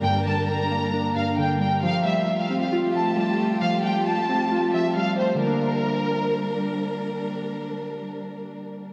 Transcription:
<<
  \new Staff \with { instrumentName = "Violin section" } { \time 4/4 \key g \minor \tempo 4 = 134 g''8 a''8 bes''4. f''8 g''8 g''8 | f''8 e''8. f''8 f''16 r8 a''8 a''8 r8 | f''8 g''8 a''4. e''8 f''8 c''8 | bes'2. r4 |
r1 | }
  \new Staff \with { instrumentName = "String section" } { \time 4/4 \key g \minor <g d' bes'>1 | <a f' g'>1~ | <a f' g'>1 | <g d' bes'>1~ |
<g d' bes'>1 | }
  \new Staff \with { instrumentName = "Synth keys" } { \clef bass \time 4/4 \key g \minor <g, d g d'>8 d4 bes8 d'8 g,8 d8 g8 | f8 g4 c'8 f'8 f8 g8 a8 | f8 g4 c'8 f'8 f8 g8 a8 | <d g bes d'>1~ |
<d g bes d'>1 | }
>>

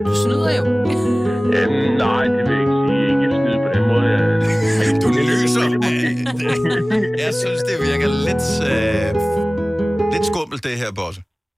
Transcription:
<<
  \new Staff \with { instrumentName = "Clarinet" } { \time 6/8 \key e \major \tempo 4. = 46 gis'8 b'8 fis'8 gis'8 a'8 b'8 | gis'8 b'8 cis''8 b'4 a'8 | fis'4 r8 gis'8 a'8 b'8 | gis'8 b'8 cis''8 b'4 a'8 | }
  \new Staff \with { instrumentName = "Nylon-string guitar" } { \time 6/8 \key e \major gis,16 b16 gis16 b16 e'16 b16 gis16 b16 e'16 b16 gis16 b16 | cis16 cis'16 gis16 cis'16 e'16 cis'16 a,16 cis'16 e16 cis'16 e'16 cis'16 | <b, b dis'>2. | e,16 gis16 b,16 gis16 e'16 gis16 gis'16 gis16 e'16 gis16 gis'16 gis16 | }
>>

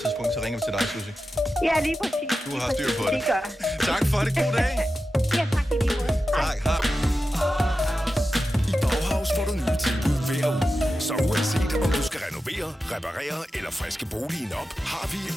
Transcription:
<<
  \new Staff \with { instrumentName = "Synth pluck" } { \time 4/4 \key c \minor \tempo 4 = 159 ees''8 d''4 ees''2 d''8 | f''8 ees''4 d''4. c''8 bes'8 | ees''8 d''4 ees''2 d''8 | f''8 ees''4 c''4. bes'8 aes'8 |
ees''8 d''4 ees''2 d''8 | f''8 ees''4 d''4. c''8 bes'8 | ees''8 d''4 ees''2 d''8 | f''8 ees''4 c''4. bes'8 aes'8 | }
  \new Staff \with { instrumentName = "Ambient pad" } { \time 4/4 \key c \minor r1 | r1 | r1 | r1 |
r1 | r1 | <c c' ees'>1 | <aes g' c''>1 | }
  \new Staff \with { instrumentName = "808-style bass" } { \clef bass \time 4/4 \key c \minor r1 | r1 | r2 r8 c4. | aes,,8. ees,16 r8 aes,4 aes,,8. aes,,8. |
f,,4. f,,8. ees,,16 f,,4 f,16 f,,16 | g,,4. g,,4 g,8. g,,8. | c,4. c,4 c4. | aes,,8. ees,16 r8 aes,4 aes,,8. aes,,8. | }
  \new DrumStaff \with { instrumentName = "Drums" } \drummode { \time 4/4 hh8 hh8 hh8 hh8 <hc hh sn>8 hh8 hh32 hh32 hh32 hh32 hh8 | hh8 <hh hho>16 hh16 hh16 sn16 hh8 <hc hh sn>32 hh32 hh32 hh32 hh16 hh16 hh32 hh32 hh32 hh32 <hc sn>32 hh32 hh32 hh32 | hh8 hh8 hh8 hh8 <hc hh sn>8 <hh bd>8 hh32 hh32 hh32 hh32 hh8 | <hh bd>8 hho8 hh8 <hh bd>32 hh32 hh32 hh32 <hc hh sn>8 <hh bd>8 hh16 <hh bd>16 <hc hh sn>16 hh16 |
<hh bd>8 hh8 hh8 <hh bd>8 <hc hh sn>8 <hh bd>8 hh32 hh32 hh32 hh32 hh8 | <hh bd>8 <hh hho>16 hh16 hh16 sn16 <hh bd>8 <hc hh sn>32 hh32 hh32 hh32 <hh bd>16 hh16 hh32 hh32 <hh bd>32 hh32 <hc sn>32 hh32 hh32 hh32 | <hh bd>8 hh8 hh8 <hh bd>8 <hc hh sn>8 <hh bd>8 hh32 hh32 hh32 hh32 hh8 | <hh bd>8 hho8 hh8 <hh bd>32 hh32 hh32 hh32 <hc hh sn>8 <hh bd>8 hh16 <hh bd>16 <hc hh sn>16 hh16 | }
>>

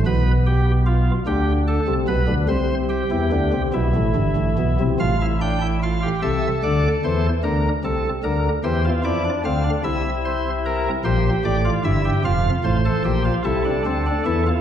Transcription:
<<
  \new Staff \with { instrumentName = "Pipe organ" } { \time 12/8 \key f \major \tempo 4. = 50 << { r1. | f''8 g''8 f''8 e''8 d''8 c''8 r8 a'8 bes'8 c''8 d''8 f''8 | e''8 c''8 bes'8 c''8 d''8 e''8 f''8 c''4 a'4. | } \\ { b'8 g'8 f'8 g'8 a'8 b'8 c''8 g'4 e'4. | f'16 e'16 d'16 e'16 f'16 g'16 a'4. bes'4. g'16 f'16 e'16 d'16 c'16 d'16 | e'4. g'8. f'16 e'16 g'16 f'8. a'16 g'16 f'16 e'16 d'16 c'16 d'16 e'16 f'16 | } >> }
  \new Staff \with { instrumentName = "Pipe organ" } { \clef bass \time 12/8 \key f \major <b,, b,>4. <d, d>8. <c, c>16 <b,, b,>16 <d, d>16 <c, c>8. <e, e>16 <d, d>16 <c, c>16 <b,, b,>16 <a,, a,>16 <g,, g,>16 <a,, a,>16 <b,, b,>16 <c, c>16 | <a,, a,>4. <c, c>8 <d, d>8 <e, e>8 <d, d>8 <c, c>8 <d, d>8 <e, e>8 <f, f>8 <d, d>8 | <c, c>4. <bes,, bes,>8 <a,, a,>8 <g,, g,>8 <f,, f,>8 <a,, a,>8 <bes,, bes,>8 <c, c>8 <d, d>8 <e, e>8 | }
>>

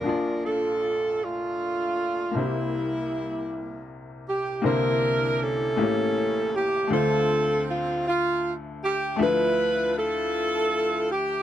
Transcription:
<<
  \new Staff \with { instrumentName = "Saxophone section" } { \time 6/8 \key c \mixolydian \tempo 4. = 52 << { bes'8 a'4 f'4. | e'2 r8 g'8 | bes'4 a'4. g'8 | a'4 f'8 f'8 r8 g'8 |
b'4 a'4. g'8 | } \\ { <d' f'>8 <d' f'>4 <a d'>4. | <g bes>2 r4 | <d' e'>4 <des' e'>4. r8 | <c' f'>4. r4. |
<e' f'>4 <e' f'>4. r8 | } >> }
  \new Staff \with { instrumentName = "Upright piano" } { \time 6/8 \key c \mixolydian <bes,, bes, d' f' d'' a''>2. | <c, c bes d' e' g' c''>2. | <c, c d bes e' c''>4. <a,, a, a bes cis' g'>4. | <d, d a d' f' c''>2. |
<d, d f a b' e''>2. | }
>>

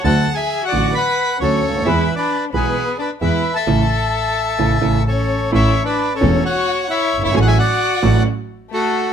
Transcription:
<<
  \new Staff \with { instrumentName = "Bandoneon" } { \time 4/4 \key a \major \tempo 4 = 132 << { \tuplet 3/2 { a''4 gis''8~ gis''8 fis''4 } b''4 cis''4 | \tuplet 3/2 { e''4 d''8~ } d''16. r32 b'4 d''8 e''8. a''16~ | a''2. cis''4 | \tuplet 3/2 { e''4 d''8~ d''8 cis''4 } fis''4 e''8. e''16 |
gis''32 fis''32 gis''16 fis''4. r4 a'4 | } \\ { \tuplet 3/2 { fis''4 e''8~ e''8 d''4 } fis''4 a'4 | \tuplet 3/2 { b'4 b'8~ } b'16 r16 gis'4 b'8 b'8. e''16~ | e''2. a'4 | \tuplet 3/2 { cis''4 b'8~ b'8 a'4 } cis''4 cis''8. cis''16 |
cis''16 e''16 d''4. r4 fis'4 | } >> }
  \new Staff \with { instrumentName = "Violin" } { \time 4/4 \key a \major \tuplet 3/2 { a'4 gis'8~ gis'8 fis'4 } b'4 cis'4 | \tuplet 3/2 { e'4 d'8~ } d'16. r32 b4 d'8 e'8. a'16~ | a'2. cis'4 | \tuplet 3/2 { e'4 d'8~ d'8 cis'4 } fis'4 e'8. e'16 |
gis'32 fis'32 gis'16 fis'4. r4 a4 | }
  \new Staff \with { instrumentName = "Grand piano" } { \clef bass \time 4/4 \key a \major <d, d fis a fis'>8 r4 <a,, a, d fis a fis'>8 r4 <d, d fis a fis'>8 r32 cis,32 d,32 dis,32 | <e, e gis b gis'>8 r4 <b,, b, e gis b gis'>8 r4 <e, e gis b gis'>8 r8 | <cis e a>8 r4. <cis e a>8 <cis e a>8 r4 | <a,, a, e a cis' a'>8 r4 <e,, e, e a cis' a'>8 r4. r32 fis,,32 g,,32 gis,,32 |
<a,, a, fis a cis' a'>8 r4 <a,, a, fis a cis' a'>8 r2 | }
  \new Staff \with { instrumentName = "Double bass" } { \clef bass \time 4/4 \key a \major d,8 r4 a,,8 r4 d,8 d,8 | e,8 r4 b,,8 r4 e,8 r8 | a,,8 r4. a,,8 a,,8 r4 | a,,8 r4 e,,8 r4. g,,8 |
a,,8 r4 a,,8 r2 | }
>>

